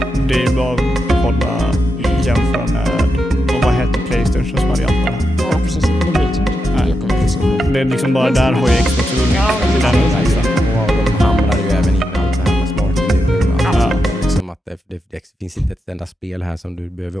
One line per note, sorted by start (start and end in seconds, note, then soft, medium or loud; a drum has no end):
0.00 0.28 F3 medium
0.00 0.29 C4 medium
0.00 0.29 C#4 medium
0.00 0.10 F#4 medium
0.00 0.29 G#4 loud
0.00 0.10 D#5 medium
0.15 0.38 G#1 medium
0.15 shaker soft
0.33 0.45 F3 medium
0.33 0.46 C4 medium
0.33 0.46 C#4 medium
0.33 0.42 F4 medium
0.33 0.46 G#4 medium
0.33 0.45 C5 medium
0.33 0.41 C#5 medium
0.33 low bongo medium
0.33 shaker medium
0.46 0.58 F4 medium
0.46 0.58 C5 medium
0.46 kick loud
0.46 high bongo medium
0.46 shaker medium
0.78 1.01 G#1 medium
0.78 0.95 F3 medium
0.78 0.95 C4 medium
0.78 0.95 C#4 medium
0.78 0.90 C#4 medium
0.78 0.95 G#4 medium
0.78 0.94 G#4 medium
0.78 0.89 A#4 medium
0.78 cross-stick medium
0.78 high bongo soft
0.78 low conga medium
0.78 shaker soft
0.96 1.05 C4 medium
0.96 1.04 G#4 medium
0.96 cross-stick medium
0.96 shaker medium
1.09 1.46 C#2 loud
1.09 1.55 F3 medium
1.09 1.55 C4 medium
1.09 1.55 C#4 medium
1.09 1.26 F4 loud
1.09 1.21 F4 medium
1.09 1.55 G#4 loud
1.09 1.21 C#5 medium
1.09 kick loud
1.09 low conga medium
1.09 shaker medium
1.41 1.53 C#4 medium
1.41 1.52 A#4 medium
1.41 cross-stick loud
1.41 low bongo medium
1.41 shaker soft
1.59 1.92 A#1 medium
1.59 1.72 F3 medium
1.59 1.72 C4 medium
1.59 1.72 C#4 medium
1.59 1.71 D#4 medium
1.59 1.72 G#4 medium
1.59 shaker medium
1.73 kick medium
1.73 high bongo medium
1.73 shaker medium
2.04 2.41 C2 medium
2.04 2.21 F3 medium
2.04 2.21 C4 medium
2.04 2.22 C#4 medium
2.04 2.16 D#4 medium
2.04 2.20 F4 medium
2.04 2.22 G#4 medium
2.04 2.15 C5 medium
2.04 cross-stick medium
2.04 shaker soft
2.23 shaker medium
2.35 2.81 F3 medium
2.35 2.81 C4 medium
2.35 2.81 C#4 medium
2.35 2.81 G#4 loud
2.35 2.52 G#4 medium
2.35 kick loud
2.35 cross-stick medium
2.35 low bongo medium
2.35 low conga medium
2.35 shaker medium
2.54 2.63 F#4 medium
2.54 2.62 D#5 medium
2.67 2.90 G#1 medium
2.67 shaker soft
2.85 2.98 F3 medium
2.85 2.98 C4 medium
2.85 2.98 C#4 medium
2.85 2.94 F4 medium
2.85 2.98 G#4 medium
2.85 2.97 C5 medium
2.85 2.94 C#5 medium
2.85 low bongo medium
2.85 shaker medium
2.99 3.22 C#2 loud
2.99 3.11 F4 medium
2.99 3.10 C5 medium
2.99 kick medium
2.99 high bongo medium
2.99 shaker medium
3.18 3.29 A#4 medium
3.30 3.54 C2 medium
3.30 3.48 F3 medium
3.30 3.48 C4 medium
3.30 3.48 C#4 medium
3.30 3.42 C#4 medium
3.30 3.48 G#4 medium
3.30 3.42 A#4 medium
3.30 high bongo soft
3.30 low conga medium
3.30 shaker soft
3.49 3.58 C4 medium
3.49 3.57 G#4 medium
3.49 3.60 G#4 medium
3.49 cross-stick loud
3.49 shaker medium
3.62 3.99 G#1 loud
3.62 4.08 F#3 medium
3.62 4.08 C4 medium
3.62 4.08 D#4 medium
3.62 3.78 F#4 loud
3.62 3.74 F#4 medium
3.62 4.08 G#4 loud
3.62 3.73 D#5 medium
3.62 kick loud
3.62 low conga medium
3.62 shaker medium
3.94 4.05 C#4 medium
3.94 4.05 A#4 medium
3.94 cross-stick loud
3.94 low bongo medium
3.94 shaker soft
4.12 4.45 F#1 medium
4.12 4.24 F#3 medium
4.12 4.25 C4 medium
4.12 4.25 D#4 medium
4.12 4.24 F4 medium
4.12 4.25 G#4 medium
4.12 shaker medium
4.25 kick medium
4.25 high bongo medium
4.25 shaker medium
4.57 4.93 G#1 loud
4.57 4.74 F#3 medium
4.57 4.74 C4 medium
4.57 4.74 D#4 medium
4.57 4.69 D#4 medium
4.57 4.73 F#4 medium
4.57 4.74 G#4 medium
4.57 4.68 C5 medium
4.57 cross-stick medium
4.57 shaker soft
4.75 shaker medium
4.88 5.34 F#3 medium
4.88 5.34 C4 medium
4.88 5.34 D#4 medium
4.88 5.34 G#4 loud
4.88 5.04 G#4 medium
4.88 kick loud
4.88 cross-stick medium
4.88 low bongo medium
4.88 low conga medium
4.88 shaker medium
5.07 5.16 G#4 medium
5.07 5.15 F5 medium
5.20 5.43 D#2 medium
5.20 shaker soft
5.38 5.51 F#3 medium
5.38 5.51 C4 medium
5.38 5.51 D#4 medium
5.38 5.47 F#4 medium
5.38 5.51 G#4 medium
5.38 5.50 C5 medium
5.38 5.47 D#5 medium
5.38 low bongo medium
5.38 shaker medium
5.51 5.63 D#4 medium
5.51 5.63 C5 medium
5.51 kick loud
5.51 high bongo medium
5.51 shaker medium
5.83 6.06 D#2 loud
5.83 6.00 F#3 medium
5.83 6.00 C4 medium
5.83 5.95 C#4 medium
5.83 6.01 D#4 medium
5.83 6.01 G#4 medium
5.83 5.99 G#4 medium
5.83 5.94 A#4 medium
5.83 cross-stick medium
5.83 high bongo soft
5.83 low conga medium
5.83 shaker medium
6.01 6.10 C4 medium
6.01 6.10 G#4 medium
6.01 cross-stick loud
6.01 shaker medium
6.15 6.51 G#1 loud
6.15 6.60 F#3 medium
6.15 6.60 C4 medium
6.15 6.60 D#4 medium
6.15 6.31 F#4 loud
6.15 6.27 F#4 medium
6.15 6.60 G#4 loud
6.15 6.26 D#5 medium
6.15 kick loud
6.15 low conga medium
6.15 shaker medium
6.34 high bongo medium
6.47 6.58 C#4 medium
6.47 6.58 A#4 medium
6.47 cross-stick loud
6.47 low bongo medium
6.47 shaker soft
6.64 6.97 F#1 medium
6.64 6.77 F#3 medium
6.64 6.77 C4 medium
6.64 6.77 D#4 medium
6.64 6.76 F4 medium
6.64 6.77 G#4 medium
6.64 shaker medium
6.78 kick medium
6.78 high bongo medium
6.78 shaker medium
7.09 7.33 G#1 medium
7.09 7.27 F#3 medium
7.09 7.27 C4 medium
7.09 7.27 D#4 medium
7.09 7.21 D#4 medium
7.09 7.25 F#4 medium
7.09 7.27 G#4 medium
7.09 7.21 C5 medium
7.09 cross-stick medium
7.09 shaker soft
7.28 shaker medium
7.41 7.86 F#3 medium
7.41 7.87 C4 medium
7.41 7.87 D#4 medium
7.41 7.87 G#4 loud
7.41 7.57 G#4 medium
7.60 7.68 G#4 medium
7.60 7.68 F5 medium
7.91 8.03 F#3 medium
7.91 8.03 C4 medium
7.91 8.04 D#4 medium
7.91 8.00 F#4 medium
7.91 8.04 G#4 medium
7.91 8.03 A#4 medium
7.91 7.99 D#5 medium
8.05 8.16 D#4 medium
8.05 8.15 C5 medium
8.23 8.34 A#4 medium
8.36 8.53 F#3 medium
8.36 8.53 C4 medium
8.36 8.48 C#4 medium
8.36 8.53 D#4 medium
8.36 8.53 G#4 medium
8.36 8.47 A#4 medium
8.54 8.63 C4 medium
8.54 8.62 G#4 medium
8.54 8.66 G#4 medium
8.67 9.04 C#2 loud
8.67 9.13 F3 medium
8.67 9.13 C4 medium
8.67 9.13 C#4 medium
8.67 8.83 F4 loud
8.67 9.13 G#4 loud
8.67 kick loud
8.67 crash loud
8.67 downlifter medium
8.67 low conga medium
8.67 shaker medium
8.86 8.94 D#4 medium
8.86 8.94 C5 medium
8.86 high bongo medium
8.99 9.11 F4 medium
8.99 9.10 C#5 medium
8.99 cross-stick loud
8.99 open hi-hat soft
8.99 low bongo medium
8.99 shaker soft
9.17 9.50 C2 medium
9.17 9.30 F3 medium
9.17 9.30 C4 medium
9.17 9.30 C#4 medium
9.17 9.29 D#4 medium
9.17 9.30 G#4 medium
9.17 shaker medium
9.31 kick medium
9.31 high bongo medium
9.31 shaker medium
9.49 9.58 F#4 medium
9.49 9.57 D#5 medium
9.62 9.99 C#2 medium
9.62 9.79 F3 medium
9.62 9.79 C4 medium
9.62 9.79 C#4 medium
9.62 9.78 F4 medium
9.62 9.80 G#4 medium
9.62 cross-stick medium
9.62 shaker soft
9.80 9.89 G#4 medium
9.80 9.89 F5 medium
9.80 shaker medium
9.93 10.39 F3 medium
9.93 10.39 C4 medium
9.93 10.39 C#4 medium
9.93 10.39 G#4 loud
9.93 10.10 G#4 medium
9.93 kick loud
9.93 cross-stick medium
9.93 low bongo medium
9.93 low conga medium
9.93 shaker medium
10.25 10.48 G#1 medium
10.25 10.37 F4 medium
10.25 10.37 C#5 medium
10.25 shaker medium
10.43 10.56 F3 medium
10.43 10.56 C4 medium
10.43 10.56 C#4 medium
10.43 10.56 G#4 medium
10.43 10.55 C5 medium
10.43 low bongo medium
10.43 shaker medium
10.57 10.69 F4 medium
10.57 10.68 C5 medium
10.57 kick loud
10.57 high bongo medium
10.57 shaker medium
10.75 mid tom medium
10.88 11.12 G#1 loud
10.88 11.06 F3 medium
10.88 11.06 C4 medium
10.88 11.06 C#4 medium
10.88 11.00 C#4 medium
10.88 11.06 G#4 medium
10.88 11.04 G#4 medium
10.88 11.00 A#4 medium
10.88 cross-stick loud
10.88 high bongo soft
10.88 low conga medium
10.88 shaker medium
11.06 11.15 C4 medium
11.06 11.15 G#4 medium
11.06 cross-stick loud
11.06 mid tom loud
11.06 shaker medium
11.20 11.56 C#2 loud
11.20 11.65 F3 loud
11.20 11.65 C4 medium
11.20 11.66 C#4 medium
11.20 11.36 F4 loud
11.20 11.66 G#4 loud
11.20 kick loud
11.20 low conga medium
11.20 shaker medium
11.39 11.47 D#4 medium
11.39 11.46 C5 medium
11.39 high bongo medium
11.52 11.63 F4 medium
11.52 11.63 C#5 medium
11.52 cross-stick loud
11.52 open hi-hat soft
11.52 low bongo medium
11.52 shaker soft
11.70 12.03 A#1 medium
11.70 11.82 F3 medium
11.70 11.82 C4 medium
11.70 11.82 C#4 medium
11.70 11.81 D#4 medium
11.70 11.83 G#4 medium
11.70 shaker medium
11.83 kick loud
11.83 high bongo medium
11.83 shaker medium
12.02 12.10 F#4 medium
12.02 12.10 D#5 medium
12.14 12.51 C2 medium
12.14 12.32 F3 medium
12.14 12.32 C4 medium
12.14 12.32 C#4 medium
12.14 12.31 F4 medium
12.14 12.32 G#4 medium
12.14 cross-stick medium
12.14 shaker soft
12.33 12.42 G#4 medium
12.33 12.41 F5 medium
12.33 shaker medium
12.46 12.92 F3 medium
12.46 12.92 C4 medium
12.46 12.92 C#4 medium
12.46 12.92 G#4 loud
12.46 12.62 G#4 medium
12.46 kick loud
12.46 cross-stick medium
12.46 low bongo medium
12.46 low conga medium
12.46 shaker medium
12.78 13.01 G#1 medium
12.78 12.90 F4 medium
12.78 12.89 C#5 medium
12.78 shaker soft
12.96 13.09 F3 medium
12.96 13.09 C4 medium
12.96 13.09 C#4 medium
12.96 13.09 G#4 medium
12.96 13.08 C5 medium
12.96 low bongo medium
12.96 shaker medium
13.09 13.33 C#2 medium
13.09 13.21 F4 medium
13.09 13.21 C5 medium
13.09 kick loud
13.09 high bongo medium
13.09 shaker medium
13.28 13.39 A#4 medium
13.28 mid tom medium
13.41 13.64 C2 medium
13.41 13.58 F3 medium
13.41 13.58 C4 medium
13.41 13.58 C#4 medium
13.41 13.53 C#4 medium
13.41 13.58 G#4 medium
13.41 13.52 A#4 medium
13.41 high bongo soft
13.41 low conga medium
13.41 shaker medium
13.59 13.68 C4 medium
13.59 13.68 G#4 medium
13.59 13.71 G#4 medium
13.59 cross-stick medium
13.59 mid tom loud
13.59 shaker medium
13.72 14.09 G#1 loud
13.72 14.18 F#3 medium
13.72 14.18 C4 medium
13.72 14.18 D#4 medium
13.72 13.88 F4 loud
13.72 14.18 G#4 loud
13.72 kick loud
13.72 low conga medium
13.72 shaker medium
13.91 14.00 D#4 medium
13.91 13.99 C5 medium
13.91 high bongo medium
14.04 14.16 F#4 medium
14.04 14.15 D#5 medium
14.04 cross-stick loud
14.04 open hi-hat soft
14.04 low bongo medium
14.04 shaker soft
14.22 14.40 F#1 loud
14.22 14.35 F#3 medium
14.22 14.35 C4 medium
14.22 14.35 D#4 medium
14.22 14.34 D#4 medium
14.22 14.35 G#4 medium
14.22 shaker medium
14.36 kick medium
14.36 high bongo medium
14.36 shaker medium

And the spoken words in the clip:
Det är ju bara att kolla, jämföra med, vad, vad heter Playstations variant på det här? Ja, precis. Det vet jag inte. Nej. Jag kommer inte ihåg. Det är liksom bara, där har ju Xbox vunnit. Ja, precis. Den- liksom. och de hamrade ju även in allt det här med smart delivery och allt Ja. sånt. Och liksom att det, det, det finns inte ett enda spel här som du behöver